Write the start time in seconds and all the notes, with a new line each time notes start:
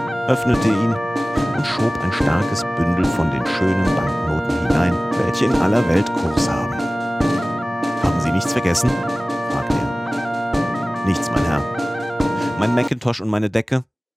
Already playing: A#2 A#3
0.08 G5
0.12 F5
0.33 snare
0.53 D5, concert bass drum, snare
0.70 F5, snare
0.75 D#5
0.92 D5 F5
1.16 snare
1.36 D#5, concert bass drum, snare
1.54 F5 G5, snare
1.72 D#5
1.78 D5, snare
1.99 snare
2.20 C5, concert bass drum, snare
2.41 D5, snare
2.59 D5 F5
3.00 A#4 F5, concert bass drum, snare
3.41 D5
3.45 C5, snare
3.66 snare
3.87 D5, concert bass drum, snare
4.07 D#5, snare
4.28 F5
4.49 snare
4.65 G5
4.70 F5, concert bass drum, snare
4.91 D#5, snare
5.12 D5, snare
5.33 snare
5.51 A#4 F5, concert bass drum, snare
5.75 C5, snare
5.95 A#4, snare
6.16 snare
6.27 D#5 F5
6.37 D5, concert bass drum, snare
6.73 G5
6.79 F5, snare
7.00 snare
7.20 D5, concert bass drum, snare
7.39 D#5 F5, snare
7.58 F5
7.62 D5
7.83 snare
8.03 D#5, concert bass drum, snare
8.24 F5, snare
8.45 D5, snare
8.67 snare
8.78 D5 F5
8.87 C5, concert bass drum, snare
9.03 F5
9.08 D5, snare
9.17 D#5 F5
9.29 D5, snare
9.50 snare
9.62 C5
9.70 A#4, concert bass drum, snare
10.07 G5
10.11 F5, snare
10.18 G5
10.25 F5
10.33 snare
10.54 D5, concert bass drum, snare
10.75 D#5, snare
10.83 F5
10.87 D#5
10.95 D5, snare
11.16 snare
11.36 concert bass drum, snare
11.57 D#5, snare
11.75 F5 G5, snare
11.95 G5
11.99 F5, snare
12.03 G5
12.10 F5
12.20 A#4, concert bass drum, snare
12.41 snare
12.62 snare
12.82 snare